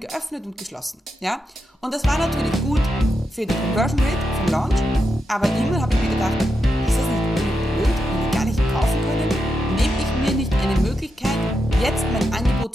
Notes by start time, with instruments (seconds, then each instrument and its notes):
0.10 closed hi-hat
0.58 closed hi-hat
1.06 closed hi-hat
1.56 closed hi-hat
2.04 fingered electric bass D1, overdriven electric guitar D2 A2 D3, kick, open hi-hat
2.52 fingered electric bass D1, overdriven electric guitar D2 A2, snare, open hi-hat
2.76 fingered electric bass C2, overdriven electric guitar C3 G3 C4, kick
3.00 fingered electric bass D1, overdriven electric guitar D2 A2, kick, open hi-hat
3.49 fingered electric bass A1, overdriven electric guitar A2 E3 A3, snare, open hi-hat
3.74 fingered electric bass D1, overdriven electric guitar D2 A2
3.86 snare
3.98 fingered electric bass D1, overdriven electric guitar D2 A2 D3, kick, open hi-hat
4.46 fingered electric bass D1, overdriven electric guitar D2 A2, snare, open hi-hat
4.71 fingered electric bass C2, overdriven electric guitar C3 G3 C4, kick
4.95 fingered electric bass D1, overdriven electric guitar D2 A2, kick, open hi-hat
5.43 fingered electric bass A1, overdriven electric guitar A2 E3 A3, snare, open hi-hat
5.67 fingered electric bass D1, overdriven electric guitar D2 A2
5.81 snare
5.91 fingered electric bass D1, overdriven electric guitar D2 A2 D3, kick, crash
6.40 fingered electric bass D1, overdriven electric guitar D2 A2, snare, open hi-hat
6.63 fingered electric bass C2, overdriven electric guitar C3 G3 C4, kick
6.88 fingered electric bass A1, overdriven electric guitar A2 E3 A3, kick, open hi-hat
7.36 fingered electric bass D1, overdriven electric guitar D2 A2 D3, snare, open hi-hat
7.85 fingered electric bass D1, overdriven electric guitar D2 A2 D3, kick, open hi-hat
8.33 fingered electric bass D1, overdriven electric guitar D2 A2, snare, open hi-hat
8.58 fingered electric bass C2, overdriven electric guitar C3 G3 C4, kick
8.82 fingered electric bass A1, overdriven electric guitar A2 E3 A3, kick, open hi-hat
9.29 fingered electric bass D1, overdriven electric guitar D2 A2 D3, snare, open hi-hat
9.68 snare
9.79 fingered electric bass D1, overdriven electric guitar D2 A2 D3, kick, crash
10.27 fingered electric bass D1, overdriven electric guitar D2 A2, snare, open hi-hat
10.51 fingered electric bass C2, overdriven electric guitar C3 G3 C4, kick
10.76 fingered electric bass D1, overdriven electric guitar D2 A2, kick, open hi-hat
11.24 fingered electric bass A1, overdriven electric guitar A2 E3 A3, snare, open hi-hat
11.48 fingered electric bass D1, overdriven electric guitar D2 A2
11.71 fingered electric bass D1, overdriven electric guitar D2 A2 D3, kick, open hi-hat
12.20 fingered electric bass D1, overdriven electric guitar D2 A2, snare, open hi-hat
12.45 fingered electric bass C2, overdriven electric guitar C3 G3 C4, kick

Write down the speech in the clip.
geöffnet und geschlossen, ja. Und das war natürlich gut für die Conversion Rate, für den Launch, aber irgendwann habe ich mir gedacht, ist das nicht irgendwie blöd, wenn die gar nicht kaufen können? Nehme ich mir nicht eine Möglichkeit, jetzt mein Angebot